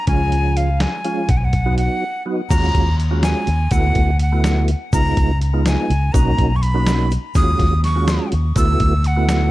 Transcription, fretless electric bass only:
0.07 C#2
1.29 B1
2.50 D#2
2.75 D#2
3.47 D#2
3.71 D2
3.96 D2
4.93 C#2
5.17 C#2
5.90 C#2
6.14 B1
6.39 B1
7.35 D#2
7.60 D#2
8.33 D#2
8.56 D2
8.80 D2

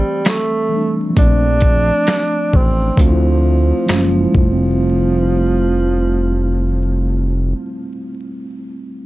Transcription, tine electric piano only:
Already playing: E3 G3 A3 C4
0.69 E3 G3
0.74 A3 D4
1.10 F3
1.15 A3
1.20 C4
1.26 D4
2.96 F3 A3
3.01 C4 D4
3.10 E4
3.86 F3 G#3
3.92 A3 C#4
3.98 A#3
4.21 E4
4.31 G3
4.41 A3
4.52 C4

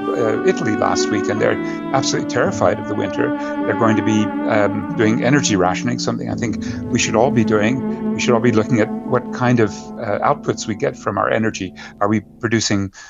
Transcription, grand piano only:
Already playing: A2 D4
0.34 B3
0.85 D4
1.38 E3
1.90 D4
2.45 A2
3.01 D4
3.59 G3
4.22 D4
4.89 F3
5.60 D4
6.31 A1
6.49 E2
6.67 A2
6.85 C3
7.04 E3
7.24 A3
7.44 C4
7.66 E4
7.88 F#4
8.11 A4
8.35 C5
8.59 E5
8.83 F#5
9.08 A5
9.34 C6
9.61 E6

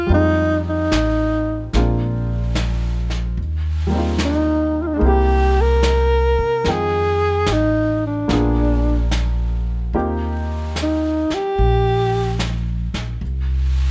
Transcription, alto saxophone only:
Already playing: F4
0.14 D#4
0.69 D#4
4.25 D#4
4.82 F4
4.87 D#4
4.93 D4
4.98 D#4
5.06 G4
5.61 A#4
6.71 G#4
7.53 D#4
8.06 D4
10.83 D#4
11.34 G4

